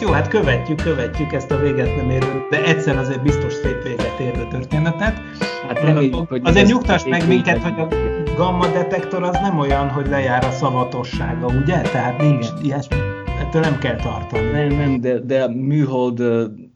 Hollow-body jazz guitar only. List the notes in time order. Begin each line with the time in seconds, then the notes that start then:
0.08 B4
1.51 A4
2.21 G4
2.58 G4
2.93 B4
3.29 A4
3.65 B4
3.99 C5
5.41 B4
5.76 D5
6.49 B4
7.92 A4
8.63 G4
9.35 G5
9.71 F5
11.85 B4
12.20 D5
12.92 B4
14.35 A4